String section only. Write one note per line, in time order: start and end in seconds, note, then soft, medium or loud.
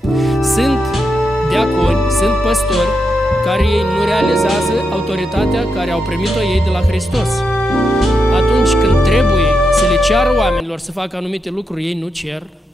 0.03 3.56 D5 medium
0.03 3.56 A5 medium
0.03 3.56 B5 soft
0.03 3.56 E6 medium
3.61 5.35 C#5 medium
3.61 7.10 A#5 medium
3.61 5.35 D#6 medium
5.37 7.12 A#4 medium
5.37 7.11 C6 medium
7.14 10.60 C5 medium
7.14 10.60 G5 medium
7.14 10.60 D6 medium